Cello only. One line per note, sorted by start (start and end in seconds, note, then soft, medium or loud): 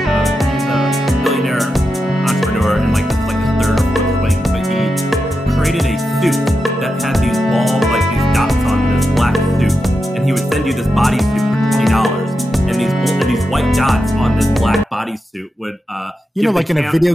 0.07 0.40 D4 medium
0.41 1.11 C#4 medium
1.09 1.60 B3 medium
1.76 2.78 F#3 medium
2.77 3.12 B3 medium
3.11 3.80 A3 loud
3.78 4.30 B3 medium
4.45 5.42 F#3 medium
5.47 5.62 B3 medium
5.80 6.77 A3 medium
7.15 7.84 A3 medium
7.83 8.16 E4 loud
8.17 8.52 C#4 medium
8.50 9.19 B3 medium
9.18 9.69 A3 medium
10.86 11.17 G#3 medium
11.19 11.55 G#3 loud
11.53 12.21 A3 loud
12.55 13.52 F#3 medium
13.56 13.87 B3 loud
13.90 14.59 A3 medium
14.58 14.84 G#3 medium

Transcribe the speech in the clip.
Um, he's a billionaire entrepreneur, and like this is like his third or fourth swing, but he created a suit that had these ball like these dots on this black suit, and he would send you this bodysuit for twenty dollars, and these these white dots on this black bodysuit would uh you know like in a video